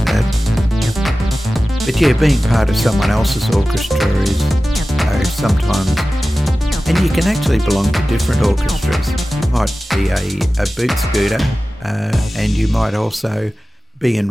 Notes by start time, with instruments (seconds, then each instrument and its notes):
0.08 acid bass A2, kick, clap, closed hi-hat
0.22 acid bass G3, closed hi-hat
0.33 sub bass A1, acid bass A1, open hi-hat
0.46 acid bass A2, closed hi-hat
0.57 acid bass G3, kick, closed hi-hat
0.71 sub bass A2, acid bass A3, closed hi-hat
0.82 acid bass A2, open hi-hat
0.95 sub bass A1, acid bass G3, closed hi-hat
1.06 acid bass A2, kick, clap, closed hi-hat
1.20 sub bass A1, acid bass G3, kick, closed hi-hat
1.31 acid bass C3, open hi-hat
1.44 acid bass A2, closed hi-hat
1.55 sub bass A1, acid bass A2, kick, closed hi-hat
1.69 acid bass C4, closed hi-hat
1.80 acid bass A3, open hi-hat
1.94 sub bass A1, acid bass A2, open hi-hat
2.05 acid bass A2, kick, clap, closed hi-hat
2.18 acid bass G3, closed hi-hat
2.29 acid bass A1, sub bass A1, open hi-hat
2.43 acid bass A2, closed hi-hat
2.54 acid bass G3, kick, closed hi-hat
2.67 sub bass A2, acid bass A3, closed hi-hat
2.79 acid bass A2, open hi-hat
2.92 sub bass A1, acid bass G3, closed hi-hat
3.03 acid bass A2, kick, clap, closed hi-hat
3.17 sub bass A1, acid bass G3, kick, closed hi-hat
3.28 acid bass C3, open hi-hat
3.41 acid bass A2, closed hi-hat
3.52 sub bass D2, acid bass D3, kick, closed hi-hat, maracas
3.66 acid bass F4, closed hi-hat
3.77 acid bass D4, open hi-hat, maracas
3.90 sub bass D2, acid bass D3, fm electric piano C5, closed hi-hat, maracas
4.01 acid bass D3, kick, clap, closed hi-hat, maracas
4.15 acid bass C4, closed hi-hat
4.26 acid bass D2, sub bass D2, open hi-hat, maracas
4.40 acid bass D3, closed hi-hat, maracas
4.51 acid bass C4, kick, closed hi-hat, maracas
4.64 sub bass D1, acid bass D4, closed hi-hat, maracas
4.75 acid bass D3, open hi-hat, maracas
4.89 sub bass D2, acid bass D3, closed hi-hat, maracas
4.99 acid bass D3, kick, clap, closed hi-hat, maracas
5.13 sub bass D2, acid bass C4, kick, closed hi-hat
5.24 acid bass F3, open hi-hat, maracas
5.38 acid bass D3, closed hi-hat, maracas
5.49 sub bass D2, kick, closed hi-hat, maracas
5.62 acid bass F4, closed hi-hat
5.73 acid bass D4, open hi-hat, maracas
5.87 sub bass D2, acid bass D3, open hi-hat, maracas
5.98 acid bass D3, kick, clap, closed hi-hat, maracas
6.12 acid bass C4, closed hi-hat
6.23 acid bass D2, sub bass D2, open hi-hat, maracas
6.36 acid bass D3, closed hi-hat, maracas
6.46 acid bass C4, kick, closed hi-hat, maracas
6.61 sub bass D1, acid bass D4, closed hi-hat, maracas
6.72 acid bass D3, open hi-hat, maracas
6.85 sub bass D2, acid bass D3, closed hi-hat, maracas
6.97 kick, clap, closed hi-hat, maracas
7.10 sub bass D2, acid bass C4, kick, closed hi-hat
7.21 acid bass F3, open hi-hat, maracas
7.34 acid bass D3, closed hi-hat, maracas
7.46 sub bass D2, acid bass D3, kick, closed hi-hat, maracas
7.59 acid bass F4, closed hi-hat
7.70 acid bass D4, open hi-hat, maracas
7.84 sub bass D2, acid bass D3, closed hi-hat, maracas
7.95 acid bass D3, kick, clap, closed hi-hat, maracas
8.08 acid bass C4, closed hi-hat
8.19 sub bass D2, acid bass D2, open hi-hat, maracas
8.33 acid bass D3, closed hi-hat, maracas
8.44 acid bass C4, kick, closed hi-hat, maracas
8.57 sub bass D1, acid bass D4, closed hi-hat, maracas
8.69 acid bass D3, open hi-hat, maracas
8.82 sub bass D2, acid bass D3, closed hi-hat, maracas
8.93 kick, clap, closed hi-hat, maracas
9.07 sub bass D2, acid bass C4, kick, closed hi-hat
9.18 acid bass F3, open hi-hat, maracas
9.31 acid bass D3, closed hi-hat, maracas
9.42 kick, closed hi-hat, maracas
9.56 closed hi-hat, maracas
9.67 open hi-hat, maracas
9.81 open hi-hat, maracas
9.92 kick, clap, closed hi-hat, maracas
10.05 closed hi-hat
10.16 open hi-hat, maracas
10.30 closed hi-hat, maracas
10.41 kick, closed hi-hat, maracas
10.54 closed hi-hat, maracas
10.65 open hi-hat, maracas
10.79 closed hi-hat, maracas
10.90 kick, clap, closed hi-hat, maracas
11.03 kick, closed hi-hat, maracas
11.14 open hi-hat, maracas
11.28 closed hi-hat, maracas
11.39 sub bass A1, acid bass A2, kick, snare
12.13 sub bass A1, acid bass A2, kick, crash